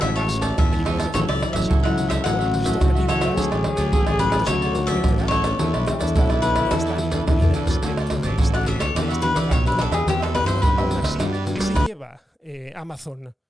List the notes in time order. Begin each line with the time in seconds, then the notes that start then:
Already playing: F#4
0.01 A1 A2 G#3 C#4 E4 G#4 C#5 E5 A5, pandeiro, tamborim, shaker, surdo
0.16 C#5 E5 A5, pandeiro, shaker
0.29 muted cavaquinho stroke, pandeiro, shaker
0.41 C#5 D5 E5 A5, pandeiro, shaker, surdo
0.58 E2 E3 G#3 C#4 E4 E5, pandeiro, tamborim, shaker, surdo
0.72 C#5 E5 A5, pandeiro, shaker
0.85 G#3 C#4 E4 G#4 C#5 E5 A5, pandeiro, tamborim
0.98 C#5 E5 A5, pandeiro, tamborim, shaker
1.14 A1 A2 F#3 C#4 E4 F#4 A4 C#5 E5, pandeiro, shaker, surdo
1.29 C#2 A4 C#5 D5 E5, pandeiro, tamborim, shaker
1.41 muted cavaquinho stroke, pandeiro, tamborim, surdo
1.53 A1 F#3 C#4 E4 A4 C#5 E5, pandeiro, shaker, surdo
1.68 C#2 A2 F#4 A4 C#5 E5, pandeiro, shaker, surdo
1.83 F#3 C#4 E4 A4 C#5 E5 F#5, pandeiro, tamborim, shaker
1.98 pandeiro, shaker
2.08 A4 C#5 E5, pandeiro, tamborim, shaker, surdo
2.24 A1 A2 F#3 C#4 E4 F#4 A4 C#5 E5 F#5, pandeiro, tamborim, shaker, surdo
2.39 A4 C#5 E5, pandeiro, shaker
2.52 muted cavaquinho stroke, pandeiro
2.65 F#3 C#4 E4 A4 C#5 E5, pandeiro, shaker, surdo
2.81 C#2 A2, pandeiro, tamborim, shaker, surdo
2.95 F#3 C#4 E4 A4 C#5 E5, pandeiro, shaker
3.07 F#4 A4 C#5 E5, pandeiro, tamborim, shaker, surdo
3.21 F#3 A3 C#4 A4 C#5 E5, pandeiro, tamborim, shaker
3.36 D2 D3 F#4 G#4 A4 C#5 D5, pandeiro, shaker, surdo
3.51 A1 A4 C#5 D5, pandeiro, tamborim, shaker
3.62 muted cavaquinho stroke, pandeiro, tamborim, surdo
3.77 D2 F#3 A3 C#4 A4 C#5 D5, pandeiro, shaker, surdo
3.93 A1 A2 F#4 A4 C#5 D5, pandeiro, shaker, surdo
4.07 A4 C#5 D5, pandeiro, tamborim, shaker
4.19 F#3 A3 C#4 B4, pandeiro, shaker
4.32 A4 C#5 D5, pandeiro, tamborim, shaker, surdo
4.46 D2 D3 F#3 A3 F#4 A4 C#5 D5, pandeiro, tamborim, shaker, surdo
4.51 C#4
4.61 A4 C#5 D5, pandeiro, shaker
4.75 muted cavaquinho stroke, pandeiro, shaker
4.87 F#3 A3 A4 C#5 D5 E5, pandeiro, shaker, surdo
4.91 C#4
5.04 A1 A2, pandeiro, tamborim, shaker, surdo
5.18 F#3 A3 C#4 A4 C#5 D5, pandeiro, shaker
5.28 F#4 A4 C#5, pandeiro, tamborim, surdo
5.33 D5
5.44 B3 D4 A4 C#5 D5, pandeiro, tamborim, shaker
5.58 E2 E4 A4 B4 D5, pandeiro, shaker, surdo
5.62 E3
5.73 B1 A4 B4 D5, pandeiro, tamborim, shaker
5.86 muted cavaquinho stroke, pandeiro, tamborim, shaker, surdo
5.99 E2 B3 D4 A4 B4 D5, pandeiro, shaker, surdo
6.15 B1 B2 E4 A4 B4 D5, pandeiro, shaker, surdo
6.29 A4 B4 D5, pandeiro, tamborim, shaker
6.42 B3 D4 A4 B4, pandeiro, shaker
6.54 A4 B4 D5, pandeiro, tamborim, shaker, surdo
6.70 E2 E3 B3 D4 E4 A4 B4 D5, pandeiro, tamborim, shaker, surdo
6.85 A4 B4 D5, pandeiro, shaker
6.98 muted cavaquinho stroke, pandeiro
7.11 B3 D4 A4 B4 D5, pandeiro, shaker, surdo
7.28 E2 B2 E4, pandeiro, tamborim, shaker, surdo
7.41 B3 D4 A4 B4 D5, surdo, pandeiro, shaker
7.54 D4 E4 A4 B4 D5, pandeiro, shaker
7.67 A3 C#4 F#4 A4 B4 D5, pandeiro, shaker, surdo
7.83 D2 D3 F#4 A4 C#5 D5, pandeiro, shaker, surdo
7.97 A4 C#5 D5, pandeiro, tamborim, shaker
8.10 A3 C#4 F#4, muted cavaquinho stroke, pandeiro, tamborim, shaker, surdo
8.23 A1 A4 C#5 D5, pandeiro, shaker, surdo
8.38 A1 A2 F#4 A4 C#5 D5, pandeiro, shaker, surdo
8.53 A3 C#4 F#4 A4 C#5 D5 F#5, pandeiro, tamborim, shaker
8.66 E5, pandeiro, shaker
8.79 D2 A4 C#5 D5, pandeiro, tamborim, shaker, surdo
8.94 E2 E3 B3 D4 G4 B4 D5 E5, pandeiro, tamborim, shaker, surdo
9.09 F#4 G4 B4 E5, pandeiro, shaker
9.22 B3 D4 G4 B4, muted cavaquinho stroke, pandeiro
9.35 E3 G4 B4 D5 E5, pandeiro, shaker, surdo
9.51 B1 B2 C#5, pandeiro, tamborim, shaker, surdo
9.66 B3 D4 G4 B4 E5, pandeiro, shaker
9.78 D4 G4 A4 B4 E5, pandeiro, tamborim, surdo
9.91 E2 G4 G#4 B4 E5, pandeiro, tamborim, shaker
10.06 E2 E3 B3 C4 G4 B4 C5 E5, pandeiro, shaker, surdo
10.20 A4 B4 C5 E5, pandeiro, tamborim, shaker
10.35 B3 C4 G4 B4, pandeiro, tamborim, shaker, surdo
10.46 G2 B4 C5 E5, pandeiro, shaker, surdo
10.62 G2 E3 G4 B4 C5 E5, pandeiro, shaker, surdo
10.77 B3 C4 G4 B4 C5 E5, pandeiro, tamborim, shaker
10.91 pandeiro, shaker
11.02 D2 B4 C5 E5, pandeiro, tamborim, shaker, surdo
11.18 G2 G3 B3 D4 F#4 G4 B4 D5, pandeiro, tamborim, shaker, surdo
11.32 G4 B4 D5, pandeiro, shaker
11.45 B3 D4 F#4, muted cavaquinho stroke, pandeiro, shaker
11.58 G3 G4 B4 D5, pandeiro, shaker, surdo
11.74 D2 D3 B4, pandeiro, tamborim, shaker, surdo